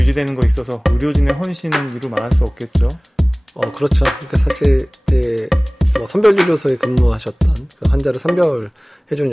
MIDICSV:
0, 0, Header, 1, 2, 480
1, 0, Start_track
1, 0, Tempo, 582524
1, 1907, Time_signature, 4, 2, 24, 8
1, 6958, End_track
2, 0, Start_track
2, 0, Title_t, "Drums"
2, 106, Note_on_c, 9, 82, 59
2, 107, Note_off_c, 9, 82, 0
2, 107, Note_on_c, 9, 82, 49
2, 189, Note_off_c, 9, 82, 0
2, 226, Note_on_c, 9, 42, 73
2, 226, Note_on_c, 9, 82, 54
2, 309, Note_off_c, 9, 42, 0
2, 309, Note_off_c, 9, 82, 0
2, 345, Note_on_c, 9, 82, 76
2, 346, Note_off_c, 9, 82, 0
2, 346, Note_on_c, 9, 82, 69
2, 347, Note_on_c, 9, 36, 104
2, 429, Note_off_c, 9, 36, 0
2, 429, Note_off_c, 9, 82, 0
2, 466, Note_on_c, 9, 82, 70
2, 468, Note_off_c, 9, 82, 0
2, 468, Note_on_c, 9, 82, 76
2, 550, Note_off_c, 9, 82, 0
2, 587, Note_on_c, 9, 82, 61
2, 670, Note_off_c, 9, 82, 0
2, 706, Note_on_c, 9, 37, 95
2, 706, Note_on_c, 9, 82, 47
2, 707, Note_off_c, 9, 82, 0
2, 707, Note_on_c, 9, 42, 86
2, 707, Note_on_c, 9, 82, 65
2, 708, Note_on_c, 9, 36, 102
2, 788, Note_off_c, 9, 37, 0
2, 790, Note_off_c, 9, 36, 0
2, 790, Note_off_c, 9, 42, 0
2, 790, Note_off_c, 9, 82, 0
2, 826, Note_on_c, 9, 82, 72
2, 908, Note_off_c, 9, 82, 0
2, 946, Note_on_c, 9, 82, 80
2, 948, Note_off_c, 9, 82, 0
2, 948, Note_on_c, 9, 36, 95
2, 948, Note_on_c, 9, 82, 74
2, 1030, Note_off_c, 9, 36, 0
2, 1030, Note_off_c, 9, 82, 0
2, 1067, Note_on_c, 9, 37, 92
2, 1067, Note_on_c, 9, 82, 52
2, 1149, Note_off_c, 9, 37, 0
2, 1150, Note_off_c, 9, 82, 0
2, 1186, Note_on_c, 9, 42, 66
2, 1186, Note_on_c, 9, 82, 45
2, 1187, Note_off_c, 9, 82, 0
2, 1187, Note_on_c, 9, 82, 62
2, 1269, Note_off_c, 9, 42, 0
2, 1270, Note_off_c, 9, 82, 0
2, 1305, Note_on_c, 9, 82, 72
2, 1388, Note_off_c, 9, 82, 0
2, 1425, Note_on_c, 9, 82, 79
2, 1426, Note_off_c, 9, 82, 0
2, 1426, Note_on_c, 9, 82, 74
2, 1428, Note_on_c, 9, 39, 97
2, 1508, Note_off_c, 9, 82, 0
2, 1511, Note_off_c, 9, 39, 0
2, 1547, Note_on_c, 9, 82, 57
2, 1548, Note_off_c, 9, 82, 0
2, 1548, Note_on_c, 9, 82, 50
2, 1630, Note_off_c, 9, 82, 0
2, 1666, Note_on_c, 9, 82, 60
2, 1669, Note_off_c, 9, 82, 0
2, 1669, Note_on_c, 9, 42, 71
2, 1669, Note_on_c, 9, 82, 51
2, 1752, Note_off_c, 9, 42, 0
2, 1752, Note_off_c, 9, 82, 0
2, 1787, Note_on_c, 9, 82, 74
2, 1789, Note_off_c, 9, 82, 0
2, 1789, Note_on_c, 9, 37, 86
2, 1789, Note_on_c, 9, 82, 77
2, 1871, Note_off_c, 9, 82, 0
2, 1872, Note_off_c, 9, 37, 0
2, 1907, Note_on_c, 9, 36, 125
2, 1908, Note_on_c, 9, 82, 85
2, 1989, Note_off_c, 9, 36, 0
2, 1991, Note_off_c, 9, 82, 0
2, 2027, Note_on_c, 9, 82, 58
2, 2109, Note_off_c, 9, 82, 0
2, 2147, Note_on_c, 9, 42, 74
2, 2147, Note_on_c, 9, 82, 59
2, 2229, Note_off_c, 9, 42, 0
2, 2229, Note_off_c, 9, 82, 0
2, 2266, Note_on_c, 9, 82, 74
2, 2267, Note_off_c, 9, 82, 0
2, 2267, Note_on_c, 9, 36, 105
2, 2267, Note_on_c, 9, 82, 70
2, 2350, Note_off_c, 9, 36, 0
2, 2350, Note_off_c, 9, 82, 0
2, 2386, Note_on_c, 9, 82, 72
2, 2388, Note_off_c, 9, 82, 0
2, 2388, Note_on_c, 9, 82, 75
2, 2471, Note_off_c, 9, 82, 0
2, 2508, Note_on_c, 9, 82, 64
2, 2591, Note_off_c, 9, 82, 0
2, 2627, Note_on_c, 9, 82, 49
2, 2628, Note_off_c, 9, 82, 0
2, 2628, Note_on_c, 9, 36, 105
2, 2628, Note_on_c, 9, 42, 88
2, 2628, Note_on_c, 9, 82, 65
2, 2710, Note_off_c, 9, 42, 0
2, 2710, Note_off_c, 9, 82, 0
2, 2711, Note_off_c, 9, 36, 0
2, 2746, Note_on_c, 9, 82, 74
2, 2747, Note_off_c, 9, 82, 0
2, 2747, Note_on_c, 9, 82, 75
2, 2829, Note_off_c, 9, 82, 0
2, 2866, Note_on_c, 9, 82, 80
2, 2868, Note_off_c, 9, 82, 0
2, 2868, Note_on_c, 9, 82, 77
2, 2950, Note_off_c, 9, 82, 0
2, 2987, Note_on_c, 9, 37, 87
2, 2987, Note_on_c, 9, 82, 45
2, 2988, Note_off_c, 9, 82, 0
2, 2988, Note_on_c, 9, 65, 71
2, 2988, Note_on_c, 9, 82, 52
2, 3070, Note_off_c, 9, 37, 0
2, 3070, Note_off_c, 9, 65, 0
2, 3070, Note_off_c, 9, 82, 0
2, 3107, Note_on_c, 9, 42, 68
2, 3107, Note_on_c, 9, 82, 61
2, 3189, Note_off_c, 9, 42, 0
2, 3190, Note_off_c, 9, 82, 0
2, 3225, Note_on_c, 9, 36, 102
2, 3225, Note_on_c, 9, 82, 76
2, 3226, Note_off_c, 9, 82, 0
2, 3226, Note_on_c, 9, 82, 69
2, 3308, Note_off_c, 9, 36, 0
2, 3308, Note_off_c, 9, 82, 0
2, 3345, Note_on_c, 9, 82, 81
2, 3346, Note_off_c, 9, 82, 0
2, 3346, Note_on_c, 9, 82, 69
2, 3348, Note_on_c, 9, 37, 100
2, 3348, Note_on_c, 9, 39, 100
2, 3429, Note_off_c, 9, 82, 0
2, 3431, Note_off_c, 9, 37, 0
2, 3431, Note_off_c, 9, 39, 0
2, 3468, Note_on_c, 9, 82, 56
2, 3550, Note_off_c, 9, 82, 0
2, 3586, Note_on_c, 9, 36, 95
2, 3586, Note_on_c, 9, 82, 58
2, 3590, Note_off_c, 9, 82, 0
2, 3590, Note_on_c, 9, 42, 70
2, 3590, Note_on_c, 9, 82, 53
2, 3668, Note_off_c, 9, 36, 0
2, 3672, Note_off_c, 9, 42, 0
2, 3672, Note_off_c, 9, 82, 0
2, 3707, Note_on_c, 9, 82, 75
2, 3709, Note_off_c, 9, 82, 0
2, 3709, Note_on_c, 9, 37, 88
2, 3709, Note_on_c, 9, 82, 79
2, 3791, Note_off_c, 9, 82, 0
2, 3792, Note_off_c, 9, 37, 0
2, 3827, Note_on_c, 9, 36, 122
2, 3828, Note_on_c, 9, 82, 72
2, 3910, Note_off_c, 9, 36, 0
2, 3910, Note_off_c, 9, 82, 0
2, 3946, Note_on_c, 9, 82, 51
2, 3947, Note_off_c, 9, 82, 0
2, 3947, Note_on_c, 9, 82, 59
2, 4030, Note_off_c, 9, 82, 0
2, 4066, Note_on_c, 9, 82, 58
2, 4067, Note_off_c, 9, 82, 0
2, 4067, Note_on_c, 9, 42, 70
2, 4067, Note_on_c, 9, 82, 52
2, 4150, Note_off_c, 9, 42, 0
2, 4150, Note_off_c, 9, 82, 0
2, 4186, Note_on_c, 9, 82, 72
2, 4187, Note_off_c, 9, 82, 0
2, 4187, Note_on_c, 9, 36, 99
2, 4187, Note_on_c, 9, 82, 73
2, 4269, Note_off_c, 9, 82, 0
2, 4270, Note_off_c, 9, 36, 0
2, 4306, Note_on_c, 9, 82, 71
2, 4309, Note_off_c, 9, 82, 0
2, 4309, Note_on_c, 9, 82, 75
2, 4391, Note_off_c, 9, 82, 0
2, 4427, Note_on_c, 9, 82, 54
2, 4428, Note_off_c, 9, 82, 0
2, 4428, Note_on_c, 9, 82, 65
2, 4510, Note_off_c, 9, 82, 0
2, 4547, Note_on_c, 9, 37, 98
2, 4547, Note_on_c, 9, 82, 48
2, 4548, Note_off_c, 9, 82, 0
2, 4548, Note_on_c, 9, 36, 99
2, 4548, Note_on_c, 9, 42, 88
2, 4548, Note_on_c, 9, 82, 67
2, 4629, Note_off_c, 9, 37, 0
2, 4630, Note_off_c, 9, 42, 0
2, 4630, Note_off_c, 9, 82, 0
2, 4631, Note_off_c, 9, 36, 0
2, 4666, Note_on_c, 9, 82, 74
2, 4667, Note_off_c, 9, 82, 0
2, 4667, Note_on_c, 9, 82, 73
2, 4749, Note_off_c, 9, 82, 0
2, 4786, Note_on_c, 9, 82, 78
2, 4788, Note_off_c, 9, 82, 0
2, 4788, Note_on_c, 9, 36, 98
2, 4788, Note_on_c, 9, 82, 77
2, 4870, Note_off_c, 9, 82, 0
2, 4871, Note_off_c, 9, 36, 0
2, 4906, Note_on_c, 9, 82, 46
2, 4907, Note_on_c, 9, 37, 89
2, 4908, Note_off_c, 9, 82, 0
2, 4908, Note_on_c, 9, 82, 53
2, 4989, Note_off_c, 9, 37, 0
2, 4990, Note_off_c, 9, 82, 0
2, 5026, Note_on_c, 9, 42, 64
2, 5026, Note_on_c, 9, 82, 46
2, 5028, Note_off_c, 9, 82, 0
2, 5028, Note_on_c, 9, 82, 62
2, 5109, Note_off_c, 9, 42, 0
2, 5110, Note_off_c, 9, 82, 0
2, 5145, Note_on_c, 9, 82, 76
2, 5146, Note_off_c, 9, 82, 0
2, 5146, Note_on_c, 9, 82, 68
2, 5229, Note_off_c, 9, 82, 0
2, 5265, Note_on_c, 9, 82, 81
2, 5267, Note_off_c, 9, 82, 0
2, 5267, Note_on_c, 9, 82, 73
2, 5268, Note_on_c, 9, 39, 100
2, 5349, Note_off_c, 9, 82, 0
2, 5350, Note_off_c, 9, 39, 0
2, 5387, Note_on_c, 9, 82, 58
2, 5388, Note_off_c, 9, 82, 0
2, 5388, Note_on_c, 9, 82, 54
2, 5471, Note_off_c, 9, 82, 0
2, 5507, Note_on_c, 9, 82, 56
2, 5509, Note_off_c, 9, 82, 0
2, 5509, Note_on_c, 9, 42, 72
2, 5509, Note_on_c, 9, 82, 50
2, 5591, Note_off_c, 9, 42, 0
2, 5591, Note_off_c, 9, 82, 0
2, 5628, Note_on_c, 9, 82, 77
2, 5629, Note_on_c, 9, 37, 87
2, 5711, Note_off_c, 9, 37, 0
2, 5711, Note_off_c, 9, 82, 0
2, 5747, Note_on_c, 9, 36, 126
2, 5747, Note_on_c, 9, 82, 73
2, 5749, Note_off_c, 9, 82, 0
2, 5749, Note_on_c, 9, 82, 84
2, 5830, Note_off_c, 9, 36, 0
2, 5832, Note_off_c, 9, 82, 0
2, 5867, Note_on_c, 9, 82, 58
2, 5868, Note_off_c, 9, 82, 0
2, 5868, Note_on_c, 9, 82, 49
2, 5950, Note_off_c, 9, 82, 0
2, 5988, Note_on_c, 9, 42, 72
2, 5988, Note_on_c, 9, 82, 60
2, 6070, Note_off_c, 9, 42, 0
2, 6070, Note_off_c, 9, 82, 0
2, 6106, Note_on_c, 9, 82, 74
2, 6107, Note_on_c, 9, 36, 102
2, 6108, Note_off_c, 9, 82, 0
2, 6108, Note_on_c, 9, 82, 72
2, 6190, Note_off_c, 9, 36, 0
2, 6190, Note_off_c, 9, 82, 0
2, 6227, Note_on_c, 9, 82, 72
2, 6228, Note_off_c, 9, 82, 0
2, 6228, Note_on_c, 9, 82, 76
2, 6311, Note_off_c, 9, 82, 0
2, 6348, Note_on_c, 9, 82, 51
2, 6431, Note_off_c, 9, 82, 0
2, 6467, Note_on_c, 9, 42, 91
2, 6467, Note_on_c, 9, 82, 65
2, 6468, Note_off_c, 9, 82, 0
2, 6468, Note_on_c, 9, 36, 101
2, 6468, Note_on_c, 9, 82, 50
2, 6550, Note_off_c, 9, 42, 0
2, 6550, Note_off_c, 9, 82, 0
2, 6551, Note_off_c, 9, 36, 0
2, 6587, Note_on_c, 9, 82, 74
2, 6669, Note_off_c, 9, 82, 0
2, 6707, Note_on_c, 9, 82, 84
2, 6708, Note_off_c, 9, 82, 0
2, 6708, Note_on_c, 9, 82, 74
2, 6791, Note_off_c, 9, 82, 0
2, 6827, Note_on_c, 9, 37, 94
2, 6827, Note_on_c, 9, 82, 43
2, 6828, Note_off_c, 9, 82, 0
2, 6828, Note_on_c, 9, 65, 72
2, 6828, Note_on_c, 9, 82, 52
2, 6910, Note_off_c, 9, 37, 0
2, 6910, Note_off_c, 9, 65, 0
2, 6910, Note_off_c, 9, 82, 0
2, 6958, End_track
0, 0, End_of_file